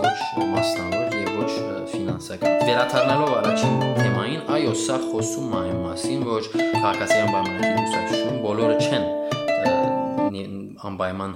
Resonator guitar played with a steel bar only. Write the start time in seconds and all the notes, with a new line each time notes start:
0.04 G5
0.21 A5
0.41 G5
0.57 E5
0.76 C5
0.92 E5
1.12 C5
1.26 A4
2.45 E5
2.61 A5
2.80 D5
2.96 E5
3.09 A5
3.27 D5
3.44 E5
3.63 A5
3.81 D5
3.99 C#5
6.59 E5
6.75 A5
6.94 C5
7.10 E5
7.28 A5
7.45 C5
7.63 E5
7.77 A5
7.93 C5
8.13 D5
9.31 D5
9.48 E5
9.66 A5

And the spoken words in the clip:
ոչ մասնավոր եւ ոչ ֆինանսական։ Վերաթարնալով առաջին թեմային, այո, սա խոսում է այն մասին, որ քաղաքացիական պայմանագրի գուսակցություն բոլորը չեն անպայման